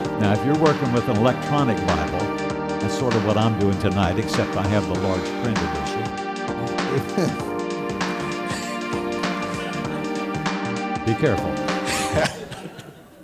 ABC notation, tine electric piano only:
X:1
M:4/4
L:1/16
Q:"Swing 16ths" 1/4=98
K:Gphr
V:1 name="Tine electric piano"
[G,DEB]6 z4 [G,DE=AB]3 z [G,DEB]2 | [G,DEB]6 z4 [G,DEB]3 z [G,DEB]2 | [G,DFB]6 z4 [G,DFB]4 z2 | [G,DFAB]6 z4 [G,DFB]4 z2 |
[G,DEB]6 z4 [G,DEc]4 z2 |]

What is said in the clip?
Now, if you're working with an electronic Bible, that's sort of what I'm doing tonight, except I have the large print edition. If, Be careful.